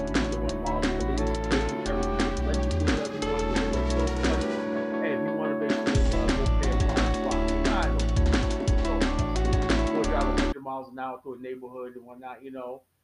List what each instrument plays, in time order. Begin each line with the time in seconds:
Already playing: tine electric piano D3 A3 D4 E4, tenor saxophone C#4, ambient pad F#4 E5 B5, riser
0.00 tine electric piano F#4 C#5
0.07 sub bass A1, closed hi-hat
0.15 snare, closed hi-hat
0.24 tine electric piano A3 D4 E4 F#4 C#5, kick, closed hi-hat
0.32 closed hi-hat
0.48 sub bass D1, tine electric piano A3 D4 E4 F#4 C#5, kick, closed hi-hat
0.66 tenor saxophone E4, closed hi-hat
0.83 tenor saxophone F#4, snare, closed hi-hat
1.00 sub bass A1, closed hi-hat
1.17 tine electric piano A3 D4 E4 F#4 C#5, tenor saxophone A4, closed hi-hat
1.27 closed hi-hat
1.34 kick, closed hi-hat
1.44 closed hi-hat
1.52 tenor saxophone A4, snare, closed hi-hat
1.61 closed hi-hat
1.69 closed hi-hat
1.85 sub bass E1, ambient pad G3, tine electric piano A3 D4 E4 C#5 F#5, tenor saxophone G4, closed hi-hat
2.03 closed hi-hat
2.20 snare, closed hi-hat
2.37 sub bass B1, closed hi-hat
2.53 tine electric piano A3 D4 E4 F#4 C#5, closed hi-hat
2.63 closed hi-hat
2.71 sub bass E2, kick, closed hi-hat
2.80 closed hi-hat
2.88 sub bass G1, snare, closed hi-hat
2.97 kick, closed hi-hat
3.05 closed hi-hat
3.21 sub bass E1, tine electric piano A3 D4 E4 F#4 C#5, tenor saxophone A4, kick, closed hi-hat
3.39 closed hi-hat
3.55 tine electric piano A3 D4 E4 F#4 C#5, snare, closed hi-hat
3.73 sub bass B1, tenor saxophone E4, closed hi-hat
3.89 tine electric piano A3 D4 E4 F#4 C#5, closed hi-hat
3.99 closed hi-hat
4.07 tenor saxophone F#4, kick, closed hi-hat
4.17 closed hi-hat
4.23 tine electric piano A3 D4 E4 F#4 C#5, snare, closed hi-hat
4.34 closed hi-hat
4.41 tenor saxophone G4, closed hi-hat
4.57 tine electric piano A3 D4 E4 F#4 C#5
4.75 tine electric piano A3 D4 E4 F#4 C#5
4.92 tine electric piano A3 D4 E4 F#4 C#5
5.09 tine electric piano A3 D4 E4 F#4 C#5
5.26 tine electric piano A3 D4 E4 F#4 C#5
5.42 tine electric piano A3 D4 E4 F#4 C#5
5.60 tine electric piano A3 D4 E4 F#4 C#5
5.70 snare
5.77 tine electric piano A3 D4 E4 F#4 C#5
5.87 snare
5.94 sub bass D1, tine electric piano A3 D4 E4 F#4 C#5, ambient pad F#4 E5 C#6, kick, closed hi-hat, crash, ride, impact
6.04 snare
6.11 tenor saxophone E4, closed hi-hat, ride
6.29 tenor saxophone D4, snare, closed hi-hat, ride
6.46 sub bass A1, kick, closed hi-hat, ride
6.63 tenor saxophone F#4, snare, closed hi-hat, ride
6.72 closed hi-hat, high bongo
6.79 tine electric piano A3 D4 E4 F#4 C#5, kick, closed hi-hat, ride
6.89 snare, closed hi-hat
6.97 tenor saxophone F#4, snare, closed hi-hat, ride
7.06 tine electric piano A3 D4 E4 F#4 C#5, closed hi-hat
7.14 open hi-hat, ride
7.24 high bongo
7.30 sub bass D1, tine electric piano A3 D4 E4 F#4 C#5, tenor saxophone E4, closed hi-hat, ride
7.48 closed hi-hat, ride, high bongo
7.65 snare, closed hi-hat, ride
7.82 sub bass A1, closed hi-hat, ride
7.99 snare, closed hi-hat, ride
8.09 closed hi-hat, ride
8.16 sub bass D2, tine electric piano A3 D4 E4 F#4 C#5, kick, closed hi-hat, ride
8.26 snare, closed hi-hat
8.33 sub bass F#1, snare, closed hi-hat, ride
8.42 tine electric piano A3 D4 E4 F#4 C#5, kick, closed hi-hat
8.50 snare, open hi-hat, ride
8.60 high bongo
8.67 sub bass D1, tine electric piano A3 D4 E4 F#4 C#5, kick, closed hi-hat, ride
8.77 snare
8.84 tenor saxophone E4, closed hi-hat, ride
9.01 tenor saxophone D4, snare, closed hi-hat, ride
9.19 sub bass A1, kick, closed hi-hat, ride
9.36 tenor saxophone F#4, snare, closed hi-hat, ride
9.45 closed hi-hat, high bongo
9.52 tine electric piano A3 D4 E4 F#4 C#5, kick, closed hi-hat, ride
9.62 snare, closed hi-hat
9.70 tenor saxophone E4, snare, closed hi-hat, ride
9.78 tine electric piano A3 D4 E4 F#4 C#5, closed hi-hat
9.87 open hi-hat, ride
9.95 high bongo
10.03 sub bass D1, tine electric piano A3 D4 E4 F#4 C#5, tenor saxophone D4, closed hi-hat, ride
10.21 closed hi-hat, ride, high bongo
10.38 snare, closed hi-hat, ride